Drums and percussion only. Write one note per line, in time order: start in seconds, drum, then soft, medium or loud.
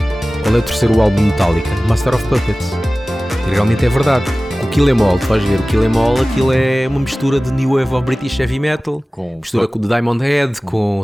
0.10 closed hi-hat soft
0.22 open hi-hat loud
0.34 closed hi-hat soft
0.46 kick loud
0.46 snare loud
0.46 clap medium
0.46 closed hi-hat medium
0.58 closed hi-hat soft
0.70 open hi-hat medium
0.82 closed hi-hat soft
0.93 kick loud
0.93 closed hi-hat medium
1.06 closed hi-hat soft
1.18 open hi-hat loud
1.29 closed hi-hat soft
1.41 kick loud
1.41 snare loud
1.41 clap medium
1.41 closed hi-hat loud
1.53 closed hi-hat soft
1.65 open hi-hat loud
1.77 closed hi-hat soft
1.89 kick loud
1.89 closed hi-hat medium
2.01 closed hi-hat soft
2.13 open hi-hat loud
2.24 closed hi-hat soft
2.36 kick loud
2.36 snare loud
2.36 clap medium
2.36 closed hi-hat medium
2.48 closed hi-hat soft
2.60 open hi-hat medium
2.72 closed hi-hat soft
2.84 kick loud
2.84 closed hi-hat medium
2.96 closed hi-hat soft
3.07 open hi-hat loud
3.19 closed hi-hat soft
3.31 kick loud
3.31 snare loud
3.31 clap medium
3.31 closed hi-hat loud
3.43 closed hi-hat soft
3.55 clap medium
3.55 open hi-hat medium
3.67 closed hi-hat soft
3.79 kick loud
3.79 closed hi-hat medium
3.91 closed hi-hat soft
4.03 open hi-hat loud
4.15 closed hi-hat soft
4.27 kick loud
4.27 snare loud
4.27 clap medium
4.27 closed hi-hat loud
4.39 closed hi-hat soft
4.51 open hi-hat loud
4.63 closed hi-hat soft
4.74 kick loud
4.74 closed hi-hat loud
4.86 closed hi-hat soft
4.98 open hi-hat loud
5.10 closed hi-hat soft
5.22 kick loud
5.22 snare loud
5.22 clap medium
5.22 closed hi-hat loud
5.34 closed hi-hat soft
5.46 open hi-hat loud
5.58 closed hi-hat soft
5.70 kick loud
5.70 closed hi-hat loud
5.82 closed hi-hat soft
5.93 open hi-hat loud
6.05 closed hi-hat soft
6.17 kick loud
6.17 snare loud
6.17 clap medium
6.17 closed hi-hat loud
6.29 closed hi-hat soft
6.41 open hi-hat medium
6.41 high tom medium
6.53 closed hi-hat soft
6.53 mid tom medium
6.65 crash medium
7.12 snare loud
8.08 snare loud